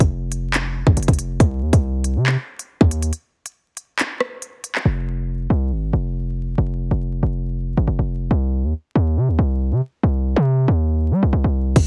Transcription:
0.00 F1, kick, closed hi-hat
0.32 closed hi-hat
0.54 clap, closed hi-hat
0.87 G#1, kick
0.97 F1, closed hi-hat
1.03 closed hi-hat
1.08 F1, kick, closed hi-hat
1.13 closed hi-hat
1.19 closed hi-hat
1.40 C2, kick, closed hi-hat
1.62 D#2
1.73 C2, kick, closed hi-hat
2.04 closed hi-hat
2.16 C3
2.26 clap
2.59 closed hi-hat
2.81 D#2, kick
2.91 closed hi-hat
3.02 closed hi-hat
3.13 closed hi-hat
3.46 closed hi-hat
3.77 closed hi-hat
3.99 clap, closed hi-hat
4.20 cross-stick
4.42 closed hi-hat
4.64 closed hi-hat
4.75 clap
4.85 F1
5.50 C2
5.72 G#1
5.93 F1
6.58 F1
6.91 F1
7.23 F1
7.77 G#1
7.87 F1
7.99 F1
8.31 C2
8.64 D#2
8.95 D#2
9.17 C3
9.28 D#2
9.39 C2
9.72 C3
10.03 C2
10.36 C3
10.68 D#2
11.11 G3
11.23 C2
11.33 C2
11.44 C2
11.76 F1, kick, closed hi-hat, crash

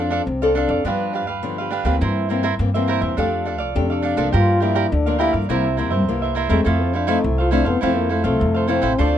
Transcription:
Already playing: F2 F3 C4 D4 A4
0.00 A4 D5 F5
0.10 D4 A4 D5 F5
0.26 C2 C3 C4
0.42 C4 D4 A4 D5 F5
0.55 D4 A4 D5 F5
0.69 F2 A4 D5 F5
0.84 G2 F3 B3 D4 G4 B4 F5
1.13 D4 G4 B4 F5
1.27 D2 G4 B4 F5
1.43 G2 D3 F3 B3 D4
1.58 G4 B4 F5
1.70 D4 G4 B4 F5
1.85 D2 E3 A#3 C4 D4 G4 B4 F5
2.01 G2 E4 A#4 C5 E5
2.29 E3 A#3 C4 E4 A#4 C5 E5
2.43 E4 A#4 C5 E5
2.59 G2 E3 A#3 C4
2.74 E3 A#3 C4 A#4 C5 E5
2.87 E4 A#4 C5 E5
3.01 E2 A#4 C5 E5
3.17 F2 F3 A3 D4 G4 A4 D5 F5
3.45 D4 A4 D5 F5
3.58 C2 A4 D5 F5
3.75 F2 C3 A3 D4 G4
3.90 A4 D5 F5
4.02 D4 A4 D5 F5
4.17 C2 F3 A#3 D4 A4 D5 F5
4.32 G2 F4 G4 A#4 D5 F5
4.60 F3 A#3 D4 E4 G4 A#4 D5 F5
4.75 G4 A#4 D5 F5
4.92 D2 D3 D4
5.06 F3 A#3 D4 A#4 D5 F5
5.19 E4 G4 A#4 D5 F5
5.33 G2 A#4 D5 F5
5.49 C2 C3 G3 A#3 E4 A#4 C5 E5
5.77 G3 A#3 E4 A#4 C5 E5
5.90 G2 A#4 C5 E5
6.08 C2 G2 G3 A#3 E4
6.22 A#4 C5 E5
6.35 E4 A#4 C5 E5
6.49 E2 G#3 A3 C4 E4 A#4 C5 E5
6.65 F2 F3 A3 E4 A4 C5 F5
6.83 C4
6.93 D4 E4 A4 C5 F5
7.07 A3 C4 D#4 E4 A4 C5 F5
7.24 C2 C3 E4
7.38 F4 A4 C5 F5
7.51 A3 C4 D4 E4 A4 C5 F5
7.65 F2 B3 A4 C5 F5
7.81 F2 F3 A3 C4 E4 A4 C5 F5
7.97 A#3
8.09 A3 E4 A4 C5 F5
8.24 C2 A3 C4 E4 A4 C5 F5
8.39 F2 C3
8.54 A4 C5 F5
8.67 A3 C4 E4 A4 C5 F5
8.81 A1 E4 A4 C5 F5
8.98 D2 D3 A3 C4 D4 F4 A4 C5 D5

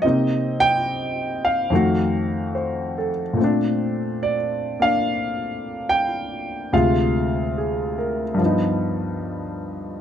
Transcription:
0.02 C3 A#3 C4 D#5
0.06 D#4
0.60 G5
1.45 F5
1.70 F2 D#3 A3
1.75 F#4
2.55 C5
2.98 A4
3.33 A#2 A3
3.41 C4 D4
4.23 D5
4.79 A#3 D4 F5
5.89 G5
6.73 D2 C3 G#3 F4 F5
7.58 G#4
7.98 A#4
8.34 G2 F3
8.42 B3
8.46 D#4

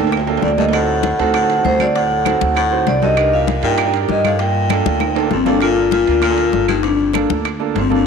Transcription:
Already playing: D2 A#2 A#3 D4 F4 A4 G5
0.07 high timbale
0.12 high bongo, high conga, claves
0.17 low timbale
0.27 A#3 D4 F4 A4, high bongo, high conga, low timbale
0.37 low timbale
0.42 D2 F2 D5, high bongo, low bongo, high conga
0.48 low timbale
0.57 G2 A#3 D4 F4 A4 D#5, high bongo, high conga, low timbale
0.69 low timbale
0.73 A2 C4 D#4 F#4 A4 F#5, high bongo, high conga, high timbale, claves
0.88 high bongo, high conga
1.03 high bongo, high conga, high timbale
1.19 D2 C4 D#4 F#4 A4, high timbale
1.34 A2 F#5, high bongo, high conga, high timbale, claves
1.41 C4 D#4 F#4 A4
1.50 high bongo, high conga, high timbale
1.57 C4 D#4 F#4 A4
1.64 D2 D#2 C5, high bongo, low bongo, high conga, low timbale
1.80 F#2 D5, high bongo, high conga, high timbale, claves
1.95 A2 F#5, high bongo, high conga, high timbale
2.11 high bongo, high conga
2.25 C4 D#4 F#4 A4, high bongo, high conga, high timbale, claves
2.41 D2, high conga
2.56 A2 F#5, high bongo, high conga, high timbale, claves
2.71 C4 D#4 F#4 C5, high bongo, high conga
2.86 C2 F#2 D5, high bongo, low bongo, high conga, high timbale
3.02 G2 C4 D#4 F#4 A4 D#5, high bongo, high conga
3.17 D4 D#4 G4 A#4, high bongo, high timbale, claves
3.32 A#2 F5, high bongo, high conga
3.47 high bongo, high conga, high timbale
3.63 G2 A#2 D4 D#4 G4 A#4 G5, high timbale
3.78 high bongo, high conga, high timbale, claves
3.86 D4 D#4 G4 A#4
3.94 high bongo, high conga, high timbale
4.01 D4 D#4 G4 A#4
4.09 G2 D#5, high bongo, low bongo, high conga
4.24 A2 F5, high bongo, high conga, high timbale, claves
4.39 A#2 G5, high bongo, high timbale
4.55 high bongo, high conga
4.70 A#3 D4 F4 A4, high bongo, high conga, high timbale, claves
4.85 D2, high conga
5.00 high bongo, high conga, high timbale, claves
5.15 A#3 D4 F4 A4, high conga, high timbale
5.31 G1 F2 C4, low bongo, high conga
5.45 F2 A#3 D4 F4 A4, low bongo, high conga, low timbale
5.61 A#2 A#3 D4 F4 A4, high bongo, high timbale, claves
5.76 high bongo, high conga
5.91 A#2 F4, high bongo, high conga, high timbale
6.07 D2 A#3 D4 F4 A#4, high timbale
6.22 A#2 F4, high bongo, high conga, high timbale, claves
6.29 A#3 D4 F4 A4
6.37 high bongo, high conga, high timbale
6.45 A#3 D4 F4 A4
6.53 G1, high bongo, low bongo, high conga
6.68 G2 D#4, high bongo, high conga, high timbale, claves
6.83 F2 D4, high bongo, high conga, high timbale
6.99 high bongo, high conga
7.13 A#3 D4 F4 A4, high bongo, high conga, high timbale, claves
7.29 D2, high conga
7.45 high bongo, high conga, high timbale, claves
7.59 A#3 D4 F4 A4, high bongo, high conga
7.75 G1 F2 C4, high bongo, low bongo, high conga, high timbale, low timbale
7.90 F2 A#3 D4 F4 A4, high bongo, high conga

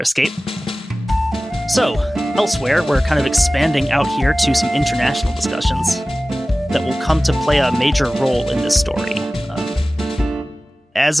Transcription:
0.24 snare
0.47 snare
0.67 snare
0.90 mid tom
1.09 D2 A5, kick
1.32 A3 D4 F4 A4 E5, snare
1.50 A1 F5, snare
1.74 A3 D4 F4 A4 E5, snare
1.94 D2 D5, kick
2.15 A3 D4 F4 A4 F5, snare
2.34 A3 D4 F4 A4, snare
2.52 A1 E5, snare
2.64 snare
2.75 A3 D4 F4 A4 D5, snare
2.80 E5
2.85 D5, snare
2.93 D2 E5, kick, snare
3.07 snare
3.16 A3 D4 F4 A4 E5, snare
3.35 D2 F5, kick
3.60 A3 D4 F4 A4 F5, snare
3.78 A1 D5, snare
3.99 A3 D4 F4 A5, snare
4.04 A4
4.21 D2 F5, kick
4.42 A3 D4 F4 A4
4.61 A3 D4 F4 A4, snare
4.80 A1, snare
4.93 snare
5.02 A3 D4 F4 A4, snare
5.14 snare
5.23 D2, kick, snare
5.35 snare
5.43 A3 D4 F4 A4, snare
5.64 F2 A5, kick
5.86 A3 C4 F4 A4 E5, snare
6.06 C2 F5, snare
6.29 A3 C4 F4 A4 E5, snare
6.48 F2 D5, kick
6.69 A3 C4 F4 A4 F5, snare
6.88 A3 C4 F4 A4, snare
7.07 C2 E5, snare
7.30 A3 C4 F4 A4 A5, snare
7.41 snare
7.49 F2 G#5, kick, snare
7.62 A5, snare
7.72 A3 C4 F4 A4, snare
7.91 D2 D5, kick
8.03 snare
8.13 A3 D4 F4 A4, snare
8.25 snare
8.33 A1, snare
8.46 snare
8.55 A3 D4 F4 A4, snare
8.75 D2, kick
8.96 A3 D4 F4 A4, snare
9.05 snare
9.15 A3 D4 F4 A4, snare
9.33 A1, snare
9.56 A3 D4 F4 A4, snare
9.66 snare
9.75 D2, snare
9.98 A3 D4 F4 A4, snare
10.09 snare
10.17 D2 A3 D4 F4 A4, kick

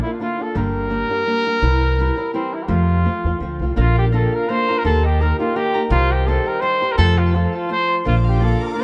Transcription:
0.02 D4 E4 F4
0.07 A#3
0.20 D3 A#3 D4 F4
0.39 A#3 D4 F4 A4
0.55 G1 G2 D3 G3 A#3 D4 G4 A#4
0.90 G3 A#3 D4 G4
1.09 G3 A#3 D4 G4
1.26 G3 A#3 D4 G4
1.46 G3 A#3 D4 G4
1.62 C2 C3 E3 G3 C4 E4
1.99 E3 G3 C4 E4
2.17 G3 C4 E4
2.34 E3 G3 C4 E4
2.54 E4
2.63 G4
2.68 F2 C3 F3 A3 C4 F4
3.05 F3 A3 C4 F4
3.24 E2 F3 A3 C4 F4
3.40 D2 F3 A3 C4 F4
3.59 C2 F3 A3 C4 F4
3.76 A#1 A#2 D3 A#3 D4 F4 A#4
3.80 F4
3.96 G4 D5
4.12 D3 A#3 D4 F4 A4 A#4
4.32 A#4 F5
4.49 D3 A#3 D4 F4 A#4 C5
4.68 A#3 D4 F4 A#5
4.78 A#4
4.84 D#2 D#3 A#3 D#4 G4 A4 A#4
5.04 G4 D#5
5.21 D#3 A#3 D#4 G4 A#4
5.39 A#3 D#4 F4 G4 G5
5.56 D#3 A#3 D#4 G4 A#4
5.74 A#3 D#4 G4 A#5
5.90 C2 C3 D#3 G3 C4 F4 G4 C5
6.10 G4 D#5
6.27 D#3 G3 C4 G4 A4 C5
6.46 A#4 G5
6.60 D#3 G3 C4 G4 C5
6.82 G3 C4 G4 C6
6.92 A#4
6.97 F2 C3 F3 A3 C4 F4 A4 C5
7.18 F4 F5
7.33 F3 A3 C4 F4 A4 C5
7.53 F4 A5
7.69 F3 A3 C4 F4 C5
7.88 C6
8.05 A#1 A#2 D3 A#3 D4 F4 A#4 D5 F5 D6
8.24 F5
8.29 G4
8.40 D3 A#3 D4 F4 A4 D5
8.61 A#4 A#5
8.67 A4
8.72 D3 A#3 A#4 D5
8.76 D4 F4 C5

